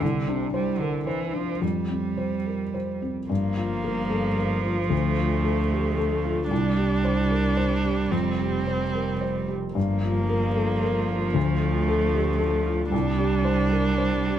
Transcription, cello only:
0.02 0.30 D3 soft
0.28 0.53 C3 soft
0.54 0.82 G3 medium
0.80 1.07 D3 medium
1.07 1.35 E3 soft
1.34 1.63 F3 soft
1.62 3.09 G3 soft
3.29 6.46 F3 soft
6.50 9.51 G3 medium
9.75 12.88 F3 soft
12.92 14.38 G3 medium

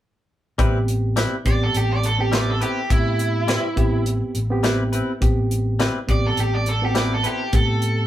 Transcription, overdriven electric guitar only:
1.47 1.62 D5 medium
1.63 1.77 A4 medium
1.77 1.91 G4 medium
1.92 2.04 D5 medium
2.06 2.20 A4 medium
2.20 2.33 G4 medium
2.34 2.49 D5 medium
2.50 2.62 A4 medium
2.63 2.90 G4 medium
2.91 4.03 E4 medium
6.11 6.25 D5 medium
6.27 6.40 A4 medium
6.40 6.54 G4 medium
6.55 6.67 D5 medium
6.69 6.85 A4 medium
6.85 6.96 G4 medium
6.98 7.12 D5 medium
7.14 7.25 A4 medium
7.27 7.54 G4 medium
7.55 8.06 A4 medium

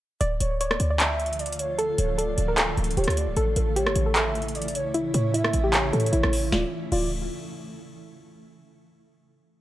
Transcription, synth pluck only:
0.21 0.58 D5 loud
0.61 0.89 C#5 medium
0.90 0.98 D5 medium
1.00 1.75 D5 medium
1.78 2.16 A4 loud
2.18 2.47 A4 medium
2.48 2.55 A#4 medium
2.58 2.95 A4 medium
2.97 3.34 G4 medium
3.37 3.74 A4 loud
3.76 4.05 G4 loud
4.06 4.13 A4 medium
4.15 4.90 A4 medium
4.94 5.32 E4 loud
5.34 5.62 E4 medium
5.64 5.91 G4 medium
5.93 6.08 A4 medium
6.12 6.28 E4 medium
6.52 6.64 F4 medium
6.92 7.10 F4 medium

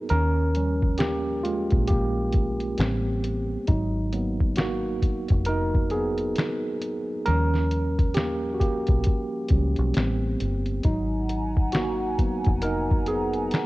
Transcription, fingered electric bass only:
0.11 1.68 D#2 loud
1.73 2.75 A#1 medium
2.79 3.56 A1 loud
3.69 5.26 G#1 loud
5.31 6.33 F1 medium
7.28 8.85 D#2 medium
8.89 9.04 B1 medium
9.51 9.74 C#2 medium
9.79 9.93 B1 medium
9.97 10.35 A1 medium
10.41 10.79 G1 medium
10.85 12.43 G#1 loud
12.47 13.50 F1 medium

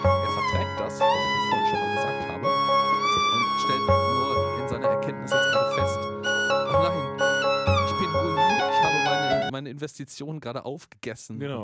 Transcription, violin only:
0.05 0.50 C#6 medium
0.50 0.73 B5 medium
1.01 1.53 B5 medium
1.51 1.76 A5 medium
1.75 2.22 G#5 medium
2.45 2.95 C#6 medium
2.94 3.43 D6 medium
3.42 3.89 C#6 medium
3.89 4.56 C#6 medium
5.32 5.54 F#6 medium
5.53 5.72 E6 medium
5.72 5.78 D6 medium
5.76 6.01 C#6 medium
6.25 6.51 F#6 medium
6.50 6.66 E6 medium
6.67 6.75 D6 medium
6.73 6.97 C#6 medium
7.20 7.43 F#6 medium
7.42 7.66 E6 medium
7.67 8.34 C#6 medium
8.37 8.51 A5 loud
8.50 8.61 G#5 medium
8.60 8.70 F#5 medium
8.71 8.85 A5 loud
8.83 9.07 G#5 loud
9.06 9.32 F#5 medium
9.30 9.44 E5 medium
9.42 9.50 F#5 medium

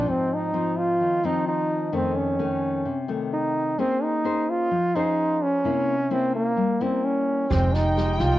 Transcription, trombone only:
0.00 0.11 D4 medium
0.10 0.36 C4 medium
0.34 0.80 D#4 loud
0.78 1.27 F4 loud
1.26 1.47 D#4 medium
1.49 1.96 D#4 medium
1.94 2.18 C4 medium
2.17 3.09 C#4 medium
3.34 3.81 D#4 medium
3.79 4.04 C4 loud
4.03 4.51 D#4 loud
4.50 4.97 F4 loud
4.96 5.45 D#4 loud
5.43 6.14 C#4 loud
6.12 6.35 C4 medium
6.35 6.84 A#3 medium
6.82 7.06 C4 medium
7.04 7.53 C#4 medium
7.51 7.76 C4 medium
7.74 8.23 D#4 medium
8.21 8.38 F4 medium

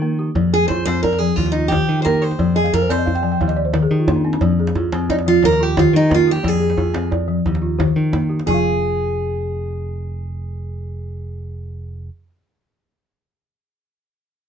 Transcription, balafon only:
0.00 0.36 A#3 medium
0.00 0.18 G4 medium
0.00 0.53 A#4 medium
0.19 0.53 G4 medium
0.36 0.70 F3 medium
0.53 1.04 G#4 medium
0.70 1.21 F4 medium
0.87 1.21 C4 medium
1.04 1.55 D5 medium
1.20 1.38 F3 medium
1.54 2.05 F4 medium
1.71 2.05 D#3 medium
1.71 2.20 G4 medium
2.05 2.39 A#3 medium
2.05 2.56 A#4 medium
2.22 2.56 G4 medium
2.39 2.73 F3 medium
2.55 2.71 D#5 medium
2.64 2.80 F5 medium
2.73 2.88 A#4 medium
2.82 2.97 C5 medium
2.89 3.23 C4 medium
2.89 3.05 D5 medium
2.98 3.14 D#5 medium
3.06 3.22 F5 medium
3.15 3.31 G5 medium
3.23 3.40 F3 medium
3.23 3.39 G#5 medium
3.32 3.48 G5 medium
3.41 3.56 F5 medium
3.48 3.64 D#5 medium
3.56 3.73 D5 medium
3.65 3.81 C5 medium
3.73 4.08 D#3 medium
3.73 3.89 A#4 medium
3.82 3.98 G#4 medium
3.91 4.07 G4 medium
4.00 4.15 F4 medium
4.08 4.42 A#3 medium
4.08 4.24 D#4 medium
4.16 4.32 D4 medium
4.25 4.41 C4 medium
4.33 4.49 D4 medium
4.42 4.76 F3 medium
4.59 5.10 G#4 medium
4.76 5.27 F4 medium
4.93 5.26 C4 medium
5.10 5.60 D5 medium
5.26 5.43 F3 medium
5.60 6.11 F4 medium
5.77 6.11 D#3 medium
5.77 6.26 G4 medium
6.10 6.44 A#3 medium
6.10 6.61 A#4 medium
6.27 6.61 G4 medium
6.43 6.77 F3 medium
6.60 7.11 G#4 medium
6.77 7.28 F4 medium
6.94 7.28 C4 medium
7.11 7.62 D5 medium
7.28 7.45 F3 medium
7.62 8.13 F4 medium
7.79 8.13 D#3 medium
7.79 8.28 G4 medium
8.13 8.47 A#3 medium
8.13 8.63 A#4 medium
8.29 8.63 G4 medium
8.46 12.12 F3 medium
8.46 12.16 F4 medium
8.54 12.20 F5 medium

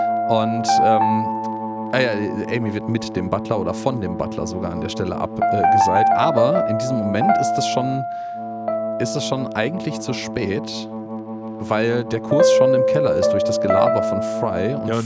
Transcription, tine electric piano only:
0.00 0.72 F5 medium
0.69 1.01 G5 medium
1.01 4.02 A5 medium
5.42 5.63 F5 medium
5.64 5.82 G5 medium
5.81 5.96 A5 medium
5.95 6.10 G5 medium
6.11 6.23 F5 medium
6.23 6.39 E5 medium
6.37 6.56 D5 medium
6.55 7.18 E5 medium
7.21 7.31 G5 soft
7.29 8.72 F5 medium
8.68 11.25 E5 medium
12.31 12.40 D5 soft
12.40 13.24 C5 medium
13.22 13.71 D5 medium
13.70 13.78 E5 medium
13.77 13.86 D5 medium
13.87 14.96 E5 medium

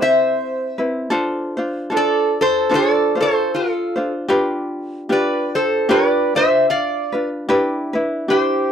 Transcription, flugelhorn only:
0.00 0.76 C5 medium
1.95 2.36 A4 loud
2.41 2.72 A4 medium
2.76 3.16 A4 loud
3.22 3.52 A4 medium
3.54 4.11 F4 medium
5.11 5.53 B4 medium
5.58 5.89 A4 medium
5.91 6.32 B4 loud
6.36 6.67 C5 medium
6.69 7.27 D5 medium
8.30 8.71 G4 medium

